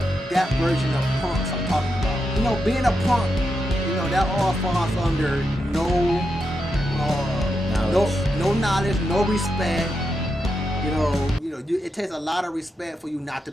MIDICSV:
0, 0, Header, 1, 6, 480
1, 0, Start_track
1, 0, Key_signature, 4, "minor"
1, 0, Tempo, 673401
1, 1679, Time_signature, 4, 2, 24, 8
1, 8115, End_track
2, 0, Start_track
2, 0, Title_t, "Lead electric guitar"
2, 0, Program_c, 0, 29
2, 13, Note_on_c, 0, 73, 89
2, 231, Note_off_c, 0, 73, 0
2, 260, Note_on_c, 0, 76, 96
2, 574, Note_off_c, 0, 76, 0
2, 574, Note_on_c, 0, 75, 96
2, 702, Note_off_c, 0, 75, 0
2, 732, Note_on_c, 0, 76, 94
2, 1046, Note_off_c, 0, 76, 0
2, 1046, Note_on_c, 0, 75, 94
2, 1177, Note_off_c, 0, 75, 0
2, 1209, Note_on_c, 0, 78, 98
2, 1451, Note_off_c, 0, 78, 0
2, 1455, Note_on_c, 0, 73, 75
2, 3097, Note_off_c, 0, 73, 0
2, 4340, Note_on_c, 0, 80, 82
2, 4563, Note_off_c, 0, 80, 0
2, 4570, Note_on_c, 0, 78, 96
2, 4700, Note_off_c, 0, 78, 0
2, 4700, Note_on_c, 0, 76, 94
2, 4815, Note_off_c, 0, 76, 0
2, 4815, Note_on_c, 0, 78, 75
2, 5041, Note_off_c, 0, 78, 0
2, 5054, Note_on_c, 0, 73, 89
2, 5981, Note_off_c, 0, 73, 0
2, 6492, Note_on_c, 0, 80, 103
2, 6605, Note_off_c, 0, 80, 0
2, 6613, Note_on_c, 0, 83, 93
2, 6734, Note_off_c, 0, 83, 0
2, 6734, Note_on_c, 0, 80, 89
2, 6846, Note_off_c, 0, 80, 0
2, 6864, Note_on_c, 0, 78, 84
2, 6968, Note_off_c, 0, 78, 0
2, 6971, Note_on_c, 0, 76, 97
2, 7090, Note_off_c, 0, 76, 0
2, 7090, Note_on_c, 0, 78, 89
2, 7210, Note_off_c, 0, 78, 0
2, 7210, Note_on_c, 0, 76, 80
2, 7441, Note_off_c, 0, 76, 0
2, 7464, Note_on_c, 0, 78, 107
2, 7921, Note_off_c, 0, 78, 0
2, 8115, End_track
3, 0, Start_track
3, 0, Title_t, "Tonewheel organ"
3, 0, Program_c, 1, 16
3, 0, Note_on_c, 1, 54, 63
3, 0, Note_on_c, 1, 68, 75
3, 0, Note_on_c, 1, 73, 64
3, 3565, Note_off_c, 1, 54, 0
3, 3568, Note_off_c, 1, 68, 0
3, 3571, Note_off_c, 1, 73, 0
3, 3605, Note_on_c, 1, 51, 73
3, 3606, Note_on_c, 1, 56, 61
3, 3612, Note_on_c, 1, 49, 70
3, 5507, Note_off_c, 1, 56, 0
3, 5524, Note_on_c, 1, 54, 63
3, 7420, Note_off_c, 1, 51, 0
3, 7424, Note_off_c, 1, 49, 0
3, 7443, Note_on_c, 1, 68, 79
3, 7443, Note_on_c, 1, 73, 63
3, 8115, Note_off_c, 1, 54, 0
3, 8115, Note_off_c, 1, 68, 0
3, 8115, Note_off_c, 1, 73, 0
3, 8115, End_track
4, 0, Start_track
4, 0, Title_t, "Distorted electric guitar"
4, 0, Program_c, 2, 30
4, 0, Note_on_c, 2, 42, 86
4, 74, Note_off_c, 2, 42, 0
4, 364, Note_on_c, 2, 48, 112
4, 835, Note_off_c, 2, 48, 0
4, 838, Note_on_c, 2, 42, 75
4, 948, Note_off_c, 2, 42, 0
4, 956, Note_on_c, 2, 42, 94
4, 1187, Note_off_c, 2, 42, 0
4, 1196, Note_on_c, 2, 42, 80
4, 1390, Note_off_c, 2, 42, 0
4, 1434, Note_on_c, 2, 48, 107
4, 1788, Note_on_c, 2, 42, 85
4, 1789, Note_off_c, 2, 48, 0
4, 1985, Note_off_c, 2, 42, 0
4, 2033, Note_on_c, 2, 42, 107
4, 2388, Note_off_c, 2, 42, 0
4, 2395, Note_on_c, 2, 48, 109
4, 2629, Note_off_c, 2, 48, 0
4, 2635, Note_on_c, 2, 54, 109
4, 2869, Note_off_c, 2, 54, 0
4, 2873, Note_on_c, 2, 49, 94
4, 2988, Note_off_c, 2, 49, 0
4, 2991, Note_on_c, 2, 42, 108
4, 3108, Note_off_c, 2, 42, 0
4, 3115, Note_on_c, 2, 47, 109
4, 3229, Note_off_c, 2, 47, 0
4, 3235, Note_on_c, 2, 42, 113
4, 3350, Note_off_c, 2, 42, 0
4, 3357, Note_on_c, 2, 45, 99
4, 3590, Note_off_c, 2, 45, 0
4, 3596, Note_on_c, 2, 37, 105
4, 3948, Note_off_c, 2, 37, 0
4, 3956, Note_on_c, 2, 37, 81
4, 4150, Note_off_c, 2, 37, 0
4, 4199, Note_on_c, 2, 40, 113
4, 4793, Note_off_c, 2, 40, 0
4, 4796, Note_on_c, 2, 37, 94
4, 5272, Note_off_c, 2, 37, 0
4, 5279, Note_on_c, 2, 42, 104
4, 5874, Note_off_c, 2, 42, 0
4, 5878, Note_on_c, 2, 37, 100
4, 6354, Note_off_c, 2, 37, 0
4, 6360, Note_on_c, 2, 42, 92
4, 6955, Note_off_c, 2, 42, 0
4, 6958, Note_on_c, 2, 40, 101
4, 7315, Note_off_c, 2, 40, 0
4, 7321, Note_on_c, 2, 37, 64
4, 7437, Note_off_c, 2, 37, 0
4, 7440, Note_on_c, 2, 42, 114
4, 7793, Note_off_c, 2, 42, 0
4, 7802, Note_on_c, 2, 42, 77
4, 7996, Note_off_c, 2, 42, 0
4, 8049, Note_on_c, 2, 45, 101
4, 8115, Note_off_c, 2, 45, 0
4, 8115, End_track
5, 0, Start_track
5, 0, Title_t, "Fingered electric bass"
5, 0, Program_c, 3, 33
5, 0, Note_on_c, 3, 30, 89
5, 108, Note_off_c, 3, 30, 0
5, 367, Note_on_c, 3, 36, 98
5, 815, Note_off_c, 3, 36, 0
5, 838, Note_on_c, 3, 30, 85
5, 951, Note_off_c, 3, 30, 0
5, 965, Note_on_c, 3, 30, 106
5, 1186, Note_off_c, 3, 30, 0
5, 1199, Note_on_c, 3, 30, 94
5, 1422, Note_off_c, 3, 30, 0
5, 1443, Note_on_c, 3, 36, 100
5, 1776, Note_off_c, 3, 36, 0
5, 1804, Note_on_c, 3, 30, 84
5, 2024, Note_off_c, 3, 30, 0
5, 2045, Note_on_c, 3, 30, 98
5, 2377, Note_off_c, 3, 30, 0
5, 2405, Note_on_c, 3, 36, 93
5, 2625, Note_off_c, 3, 36, 0
5, 2643, Note_on_c, 3, 42, 103
5, 2864, Note_off_c, 3, 42, 0
5, 2884, Note_on_c, 3, 37, 106
5, 2993, Note_off_c, 3, 37, 0
5, 3003, Note_on_c, 3, 30, 100
5, 3112, Note_off_c, 3, 30, 0
5, 3121, Note_on_c, 3, 35, 109
5, 3232, Note_off_c, 3, 35, 0
5, 3235, Note_on_c, 3, 30, 86
5, 3348, Note_off_c, 3, 30, 0
5, 3358, Note_on_c, 3, 33, 101
5, 3581, Note_off_c, 3, 33, 0
5, 3605, Note_on_c, 3, 25, 81
5, 3937, Note_off_c, 3, 25, 0
5, 3961, Note_on_c, 3, 25, 75
5, 4184, Note_off_c, 3, 25, 0
5, 4202, Note_on_c, 3, 28, 98
5, 4773, Note_off_c, 3, 28, 0
5, 4804, Note_on_c, 3, 25, 97
5, 5255, Note_off_c, 3, 25, 0
5, 5284, Note_on_c, 3, 30, 94
5, 5855, Note_off_c, 3, 30, 0
5, 5886, Note_on_c, 3, 25, 97
5, 6337, Note_off_c, 3, 25, 0
5, 6368, Note_on_c, 3, 30, 93
5, 6938, Note_off_c, 3, 30, 0
5, 6959, Note_on_c, 3, 28, 113
5, 7297, Note_off_c, 3, 28, 0
5, 7326, Note_on_c, 3, 25, 74
5, 7437, Note_off_c, 3, 25, 0
5, 7447, Note_on_c, 3, 30, 86
5, 7781, Note_off_c, 3, 30, 0
5, 7807, Note_on_c, 3, 30, 72
5, 8030, Note_off_c, 3, 30, 0
5, 8049, Note_on_c, 3, 33, 91
5, 8115, Note_off_c, 3, 33, 0
5, 8115, End_track
6, 0, Start_track
6, 0, Title_t, "Drums"
6, 5, Note_on_c, 9, 49, 62
6, 76, Note_off_c, 9, 49, 0
6, 245, Note_on_c, 9, 49, 87
6, 253, Note_on_c, 9, 38, 114
6, 316, Note_off_c, 9, 49, 0
6, 324, Note_off_c, 9, 38, 0
6, 366, Note_on_c, 9, 36, 123
6, 437, Note_off_c, 9, 36, 0
6, 488, Note_on_c, 9, 49, 73
6, 559, Note_off_c, 9, 49, 0
6, 726, Note_on_c, 9, 49, 92
6, 797, Note_off_c, 9, 49, 0
6, 965, Note_on_c, 9, 36, 111
6, 967, Note_on_c, 9, 49, 68
6, 1037, Note_off_c, 9, 36, 0
6, 1038, Note_off_c, 9, 49, 0
6, 1205, Note_on_c, 9, 49, 92
6, 1214, Note_on_c, 9, 38, 106
6, 1276, Note_off_c, 9, 49, 0
6, 1285, Note_off_c, 9, 38, 0
6, 1445, Note_on_c, 9, 36, 120
6, 1447, Note_on_c, 9, 49, 72
6, 1516, Note_off_c, 9, 36, 0
6, 1518, Note_off_c, 9, 49, 0
6, 1685, Note_on_c, 9, 36, 108
6, 1686, Note_on_c, 9, 49, 97
6, 1756, Note_off_c, 9, 36, 0
6, 1757, Note_off_c, 9, 49, 0
6, 1927, Note_on_c, 9, 49, 64
6, 1998, Note_off_c, 9, 49, 0
6, 2045, Note_on_c, 9, 36, 101
6, 2116, Note_off_c, 9, 36, 0
6, 2168, Note_on_c, 9, 49, 86
6, 2176, Note_on_c, 9, 38, 118
6, 2239, Note_off_c, 9, 49, 0
6, 2248, Note_off_c, 9, 38, 0
6, 2405, Note_on_c, 9, 36, 106
6, 2408, Note_on_c, 9, 49, 64
6, 2476, Note_off_c, 9, 36, 0
6, 2479, Note_off_c, 9, 49, 0
6, 2645, Note_on_c, 9, 36, 112
6, 2647, Note_on_c, 9, 49, 76
6, 2716, Note_off_c, 9, 36, 0
6, 2718, Note_off_c, 9, 49, 0
6, 2884, Note_on_c, 9, 49, 64
6, 2955, Note_off_c, 9, 49, 0
6, 3003, Note_on_c, 9, 36, 112
6, 3075, Note_off_c, 9, 36, 0
6, 3122, Note_on_c, 9, 49, 78
6, 3131, Note_on_c, 9, 38, 127
6, 3194, Note_off_c, 9, 49, 0
6, 3202, Note_off_c, 9, 38, 0
6, 3371, Note_on_c, 9, 38, 71
6, 3442, Note_off_c, 9, 38, 0
6, 3484, Note_on_c, 9, 43, 101
6, 3555, Note_off_c, 9, 43, 0
6, 3605, Note_on_c, 9, 36, 114
6, 3607, Note_on_c, 9, 49, 69
6, 3676, Note_off_c, 9, 36, 0
6, 3678, Note_off_c, 9, 49, 0
6, 4087, Note_on_c, 9, 49, 63
6, 4095, Note_on_c, 9, 38, 118
6, 4158, Note_off_c, 9, 49, 0
6, 4167, Note_off_c, 9, 38, 0
6, 4204, Note_on_c, 9, 36, 108
6, 4276, Note_off_c, 9, 36, 0
6, 4565, Note_on_c, 9, 49, 65
6, 4636, Note_off_c, 9, 49, 0
6, 4806, Note_on_c, 9, 36, 102
6, 4877, Note_off_c, 9, 36, 0
6, 5048, Note_on_c, 9, 49, 65
6, 5057, Note_on_c, 9, 38, 118
6, 5120, Note_off_c, 9, 49, 0
6, 5128, Note_off_c, 9, 38, 0
6, 5286, Note_on_c, 9, 36, 121
6, 5357, Note_off_c, 9, 36, 0
6, 5523, Note_on_c, 9, 49, 69
6, 5525, Note_on_c, 9, 36, 123
6, 5595, Note_off_c, 9, 49, 0
6, 5596, Note_off_c, 9, 36, 0
6, 5886, Note_on_c, 9, 36, 114
6, 5957, Note_off_c, 9, 36, 0
6, 6008, Note_on_c, 9, 49, 57
6, 6017, Note_on_c, 9, 38, 111
6, 6079, Note_off_c, 9, 49, 0
6, 6088, Note_off_c, 9, 38, 0
6, 6367, Note_on_c, 9, 36, 108
6, 6438, Note_off_c, 9, 36, 0
6, 6488, Note_on_c, 9, 49, 61
6, 6560, Note_off_c, 9, 49, 0
6, 6966, Note_on_c, 9, 49, 61
6, 6974, Note_on_c, 9, 38, 119
6, 7037, Note_off_c, 9, 49, 0
6, 7046, Note_off_c, 9, 38, 0
6, 7449, Note_on_c, 9, 36, 118
6, 7451, Note_on_c, 9, 49, 63
6, 7520, Note_off_c, 9, 36, 0
6, 7522, Note_off_c, 9, 49, 0
6, 7930, Note_on_c, 9, 49, 62
6, 7939, Note_on_c, 9, 38, 110
6, 8001, Note_off_c, 9, 49, 0
6, 8010, Note_off_c, 9, 38, 0
6, 8049, Note_on_c, 9, 36, 119
6, 8115, Note_off_c, 9, 36, 0
6, 8115, End_track
0, 0, End_of_file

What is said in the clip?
that version of punks I'm talking about. You know, being a punk, you know, that all falls under no, uh, no, Knowledge. no knowledge, no respect. You know, you know, you, it takes a lot of respect for you not to